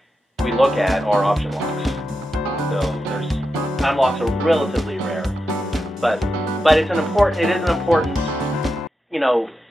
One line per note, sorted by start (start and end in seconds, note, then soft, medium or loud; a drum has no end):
0.39 0.55 D2 loud
0.39 1.00 D3 medium
0.39 1.00 D4 medium
0.39 1.00 E4 medium
0.39 1.00 F#4 medium
0.39 1.00 C5 medium
0.39 muted clean electric guitar stroke soft
0.39 kick loud
0.39 closed hi-hat medium
0.52 0.61 F#3 medium
0.52 0.62 C4 medium
0.52 0.63 D4 medium
0.52 0.63 A4 medium
0.62 0.72 D3 medium
0.62 0.79 F#3 medium
0.62 0.76 C4 medium
0.62 0.75 D4 medium
0.62 0.74 A4 medium
0.62 open hi-hat medium
0.76 0.84 D3 medium
0.76 muted clean electric guitar stroke soft
0.87 1.03 D2 medium
0.87 muted clean electric guitar stroke soft
0.87 kick medium
0.87 snare medium
0.87 closed hi-hat medium
1.01 muted clean electric guitar stroke soft
1.12 1.20 D3 medium
1.12 1.32 F#3 medium
1.12 1.24 C4 medium
1.12 1.24 D4 medium
1.12 1.23 A4 medium
1.12 open hi-hat medium
1.24 1.33 D3 medium
1.24 muted clean electric guitar stroke soft
1.36 1.52 D2 medium
1.36 muted clean electric guitar stroke soft
1.36 kick loud
1.36 closed hi-hat medium
1.49 muted clean electric guitar stroke soft
1.49 snare soft
1.60 2.06 D3 medium
1.60 1.76 D3 medium
1.60 1.80 F#3 medium
1.60 1.73 C4 medium
1.60 2.06 D4 medium
1.60 1.73 D4 medium
1.60 2.06 E4 medium
1.60 2.06 F#4 medium
1.60 1.72 A4 medium
1.60 2.06 C5 medium
1.60 open hi-hat medium
1.73 muted clean electric guitar stroke soft
1.85 2.01 C2 medium
1.85 muted clean electric guitar stroke soft
1.85 kick loud
1.85 snare medium
1.85 closed hi-hat medium
1.98 muted clean electric guitar stroke soft
2.08 2.25 C#2 medium
2.08 open hi-hat medium
2.22 muted clean electric guitar stroke soft
2.33 2.49 D2 medium
2.33 2.94 D3 medium
2.33 2.94 D4 medium
2.33 2.94 E4 medium
2.33 2.94 F#4 medium
2.33 2.94 C5 medium
2.33 muted clean electric guitar stroke soft
2.33 kick medium
2.33 closed hi-hat medium
2.46 2.56 F#3 medium
2.46 2.57 C4 medium
2.46 2.57 D4 medium
2.46 2.59 A4 medium
2.57 2.66 D3 loud
2.57 2.73 F#3 medium
2.57 2.71 C4 medium
2.57 2.71 D4 medium
2.57 2.71 B4 medium
2.57 open hi-hat medium
2.71 2.78 D3 medium
2.71 muted clean electric guitar stroke soft
2.81 2.98 D2 medium
2.81 muted clean electric guitar stroke soft
2.81 kick medium
2.81 snare medium
2.81 closed hi-hat medium
2.94 muted clean electric guitar stroke soft
3.05 3.15 D3 medium
3.05 3.25 F#3 medium
3.05 3.18 C4 medium
3.05 3.18 D4 medium
3.05 3.17 A4 medium
3.05 open hi-hat soft
3.18 3.27 D3 medium
3.18 muted clean electric guitar stroke soft
3.30 3.46 D2 loud
3.30 kick loud
3.30 closed hi-hat medium
3.43 muted clean electric guitar stroke soft
3.54 4.00 D3 medium
3.54 3.71 D3 medium
3.54 3.75 F#3 medium
3.54 3.68 C4 medium
3.54 4.00 D4 medium
3.54 3.67 D4 medium
3.54 4.00 E4 medium
3.54 4.00 F#4 medium
3.54 3.66 A4 medium
3.54 4.00 C5 medium
3.54 open hi-hat medium
3.68 muted clean electric guitar stroke soft
3.78 3.95 F2 medium
3.78 muted clean electric guitar stroke soft
3.78 kick loud
3.78 snare loud
3.78 closed hi-hat medium
3.92 muted clean electric guitar stroke medium
4.02 4.19 F#2 medium
4.02 4.23 F#3 medium
4.02 4.16 C4 medium
4.02 4.16 D4 medium
4.02 4.16 B4 loud
4.02 open hi-hat medium
4.17 muted clean electric guitar stroke soft
4.27 4.43 G2 loud
4.27 4.88 G3 medium
4.27 4.88 D4 medium
4.27 4.88 F#4 medium
4.27 4.89 A4 medium
4.27 4.89 B4 medium
4.27 muted clean electric guitar stroke soft
4.27 kick medium
4.27 closed hi-hat medium
4.40 4.51 F#3 medium
4.40 4.51 B3 medium
4.40 4.52 D4 medium
4.40 4.52 A4 medium
4.52 4.68 F#3 medium
4.52 4.60 G3 loud
4.52 4.65 B3 medium
4.52 4.64 D4 medium
4.52 4.63 A4 medium
4.52 open hi-hat medium
4.64 4.73 G3 medium
4.64 muted clean electric guitar stroke soft
4.75 4.92 G2 medium
4.75 muted clean electric guitar stroke soft
4.75 kick loud
4.75 snare loud
4.75 closed hi-hat medium
4.87 muted clean electric guitar stroke soft
4.99 5.20 F#3 medium
4.99 5.09 G3 medium
4.99 5.12 B3 medium
4.99 5.12 D4 medium
4.99 5.11 A4 medium
4.99 open hi-hat medium
5.12 5.21 G3 medium
5.12 muted clean electric guitar stroke soft
5.24 5.40 G2 loud
5.24 muted clean electric guitar stroke soft
5.24 kick medium
5.24 closed hi-hat medium
5.36 muted clean electric guitar stroke soft
5.48 5.68 F#3 medium
5.48 5.94 G3 medium
5.48 5.73 G3 loud
5.48 5.62 B3 medium
5.48 5.94 D4 medium
5.48 5.61 D4 medium
5.48 5.94 F#4 medium
5.48 5.94 A4 medium
5.48 5.61 A4 medium
5.48 5.94 B4 medium
5.48 open hi-hat medium
5.62 muted clean electric guitar stroke soft
5.73 5.89 F2 medium
5.73 muted clean electric guitar stroke soft
5.73 kick loud
5.73 snare medium
5.73 closed hi-hat medium
5.86 muted clean electric guitar stroke soft
5.97 6.13 F#2 medium
5.97 open hi-hat medium
6.10 muted clean electric guitar stroke soft
6.21 6.37 G2 loud
6.21 6.82 G3 medium
6.21 6.82 D4 medium
6.21 6.82 F#4 medium
6.21 6.82 A4 medium
6.21 6.83 B4 medium
6.21 muted clean electric guitar stroke soft
6.21 kick loud
6.21 closed hi-hat medium
6.34 6.44 F#3 medium
6.34 6.45 B3 medium
6.34 6.45 D4 medium
6.34 6.47 A4 medium
6.45 6.62 F#3 medium
6.45 6.55 G3 medium
6.45 6.58 B3 medium
6.45 6.58 D4 medium
6.45 6.58 B4 medium
6.45 open hi-hat medium
6.58 6.66 G3 medium
6.58 muted clean electric guitar stroke soft
6.69 6.86 G2 medium
6.69 muted clean electric guitar stroke soft
6.69 kick medium
6.69 snare loud
6.69 closed hi-hat medium
6.83 muted clean electric guitar stroke soft
6.94 7.14 F#3 medium
6.94 7.03 G3 medium
6.94 7.08 B3 medium
6.94 7.07 D4 medium
6.94 7.06 A4 medium
6.94 7.17 B4 medium
6.94 open hi-hat medium
7.07 7.15 G3 medium
7.07 muted clean electric guitar stroke soft
7.19 7.34 G2 loud
7.19 7.41 D5 medium
7.19 muted clean electric guitar stroke soft
7.19 kick loud
7.19 closed hi-hat medium
7.32 muted clean electric guitar stroke soft
7.32 snare soft
7.43 7.62 F#3 medium
7.43 7.88 G3 medium
7.43 7.59 G3 loud
7.43 7.57 B3 medium
7.43 7.88 D4 medium
7.43 7.56 D4 loud
7.43 7.88 F#4 medium
7.43 7.88 A4 medium
7.43 7.55 A4 medium
7.43 7.50 A#4 medium
7.43 7.66 E5 medium
7.43 open hi-hat medium
7.50 7.91 B4 medium
7.57 muted clean electric guitar stroke soft
7.67 7.83 C2 loud
7.67 7.90 F#5 medium
7.67 muted clean electric guitar stroke soft
7.67 kick loud
7.67 snare medium
7.81 muted clean electric guitar stroke soft
7.91 8.08 C#2 medium
7.91 8.11 F#3 medium
7.91 8.05 B3 medium
7.91 8.04 D4 medium
7.91 8.04 B4 medium
7.91 8.14 G5 medium
7.91 mid tom medium
8.04 muted clean electric guitar stroke soft
8.04 floor tom medium
8.15 8.24 D2 loud
8.15 8.38 D3 medium
8.15 8.38 D4 medium
8.15 8.38 E4 medium
8.15 8.39 F#4 medium
8.15 8.39 C5 medium
8.15 muted clean electric guitar stroke soft
8.15 kick loud
8.15 crash medium
8.28 8.36 D2 medium
8.28 8.38 A3 medium
8.28 8.39 C4 medium
8.28 8.40 F#4 medium
8.28 8.40 A4 medium
8.39 8.56 D3 loud
8.39 8.56 A3 medium
8.39 8.53 C4 medium
8.39 8.52 F#4 medium
8.39 8.51 A4 medium
8.39 open hi-hat medium
8.53 8.60 D3 medium
8.53 8.60 D4 medium
8.53 8.60 E4 medium
8.53 8.60 F#4 medium
8.53 8.60 C5 medium
8.53 muted clean electric guitar stroke soft
8.63 8.80 D2 medium
8.63 8.87 D3 medium
8.63 8.87 D4 medium
8.63 8.87 E4 medium
8.63 8.87 F#4 medium
8.63 8.87 C5 medium
8.63 muted clean electric guitar stroke soft
8.63 kick loud
8.63 snare loud
8.63 closed hi-hat medium
8.77 muted clean electric guitar stroke soft